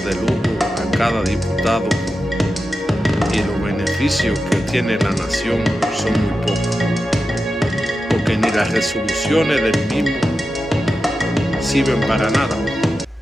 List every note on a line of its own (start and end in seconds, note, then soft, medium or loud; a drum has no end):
0.00 4.48 F#3 medium
0.00 4.48 C#4 medium
0.00 1.88 F4 medium
0.00 4.48 A#4 medium
0.00 13.05 C#5 medium
0.12 closed hi-hat medium
0.28 0.41 C#2 medium
0.28 kick medium
0.44 kick loud
0.44 high woodblock medium
0.61 snare loud
0.61 closed hi-hat medium
0.77 1.02 C#2 loud
0.77 closed hi-hat soft
0.93 kick loud
0.93 high woodblock medium
1.10 1.52 F#1 medium
1.10 high woodblock medium
1.26 closed hi-hat medium
1.42 closed hi-hat medium
1.58 1.71 F#1 medium
1.58 high woodblock medium
1.67 closed hi-hat soft
1.91 4.49 D#4 medium
1.91 kick loud
1.91 closed hi-hat medium
1.91 high woodblock medium
2.07 2.20 F#1 medium
2.07 closed hi-hat medium
2.32 high woodblock soft
2.40 2.53 A#1 medium
2.40 kick loud
2.40 closed hi-hat soft
2.56 closed hi-hat medium
2.73 closed hi-hat medium
2.73 high woodblock medium
2.89 3.01 C#2 medium
2.89 kick medium
3.05 kick loud
3.05 high woodblock medium
3.09 kick medium
3.13 kick medium
3.17 kick medium
3.21 kick soft
3.21 snare loud
3.21 closed hi-hat soft
3.26 kick soft
3.26 closed hi-hat soft
3.30 kick soft
3.30 closed hi-hat medium
3.34 kick soft
3.34 closed hi-hat medium
3.38 3.63 C#2 loud
3.38 closed hi-hat medium
3.38 high woodblock medium
3.71 4.13 F#1 loud
3.87 closed hi-hat medium
3.87 high woodblock soft
3.89 high woodblock soft
3.92 high woodblock soft
3.95 high woodblock soft
3.98 high woodblock soft
4.00 high woodblock soft
4.11 closed hi-hat medium
4.19 4.32 F#1 medium
4.19 high woodblock medium
4.36 closed hi-hat soft
4.52 9.70 A#3 medium
4.52 9.70 F4 medium
4.52 9.70 G#4 medium
4.52 9.70 C#5 medium
4.52 kick loud
4.52 closed hi-hat medium
4.52 high woodblock soft
4.68 4.81 A#1 loud
4.68 closed hi-hat medium
5.01 5.13 C#2 medium
5.01 kick loud
5.01 closed hi-hat soft
5.01 high woodblock soft
5.12 closed hi-hat soft
5.17 closed hi-hat medium
5.23 closed hi-hat soft
5.33 closed hi-hat soft
5.33 high woodblock medium
5.50 5.62 G#1 medium
5.66 kick loud
5.66 high woodblock soft
5.82 snare loud
5.82 closed hi-hat medium
5.99 6.24 G#1 loud
5.99 closed hi-hat soft
6.07 high woodblock soft
6.15 kick loud
6.31 6.74 A#1 loud
6.48 closed hi-hat soft
6.48 high woodblock medium
6.56 closed hi-hat soft
6.64 closed hi-hat medium
6.72 closed hi-hat medium
6.80 6.93 A#1 medium
6.80 high woodblock soft
6.97 closed hi-hat soft
7.13 kick loud
7.13 closed hi-hat medium
7.29 7.42 A#1 medium
7.29 high woodblock soft
7.37 closed hi-hat soft
7.62 7.74 C#2 medium
7.62 kick loud
7.62 closed hi-hat soft
7.62 high woodblock soft
7.67 closed hi-hat soft
7.67 high woodblock soft
7.73 high woodblock soft
7.78 closed hi-hat soft
7.78 high woodblock soft
7.83 closed hi-hat soft
7.83 high woodblock medium
7.89 high woodblock medium
7.94 high woodblock soft
8.03 high woodblock soft
8.11 8.23 G#1 medium
8.11 kick loud
8.11 high woodblock soft
8.19 high woodblock soft
8.27 kick loud
8.43 snare loud
8.43 closed hi-hat medium
8.43 high woodblock soft
8.49 closed hi-hat medium
8.54 closed hi-hat soft
8.60 8.72 F1 medium
8.60 closed hi-hat soft
8.65 closed hi-hat soft
8.70 closed hi-hat soft
8.76 high woodblock medium
9.09 closed hi-hat medium
9.09 high woodblock soft
9.25 9.37 G#1 medium
9.25 closed hi-hat soft
9.57 high woodblock soft
9.74 13.05 C#3 medium
9.74 13.05 C#4 medium
9.74 13.05 E4 medium
9.74 13.05 A#4 medium
9.74 kick loud
9.74 closed hi-hat medium
9.74 high woodblock soft
9.90 10.03 C#2 loud
9.90 closed hi-hat soft
10.06 high woodblock medium
10.23 10.35 E2 medium
10.23 kick loud
10.23 closed hi-hat soft
10.39 closed hi-hat medium
10.39 high woodblock soft
10.55 closed hi-hat soft
10.72 10.84 A#1 medium
10.72 kick loud
10.88 kick loud
10.88 high woodblock soft
11.04 snare loud
11.04 closed hi-hat medium
11.20 11.45 A#1 loud
11.20 closed hi-hat soft
11.20 high woodblock medium
11.37 kick loud
11.53 11.96 C#2 loud
11.53 high woodblock soft
11.69 closed hi-hat medium
11.86 closed hi-hat soft
12.02 12.14 C#2 medium
12.02 high woodblock soft
12.18 closed hi-hat soft
12.24 closed hi-hat soft
12.29 closed hi-hat soft
12.35 kick loud
12.35 closed hi-hat medium
12.35 high woodblock medium
12.51 12.63 C#2 loud
12.51 closed hi-hat medium
12.67 high woodblock soft
12.83 12.96 E2 medium
12.83 kick loud
12.83 closed hi-hat soft
13.00 closed hi-hat medium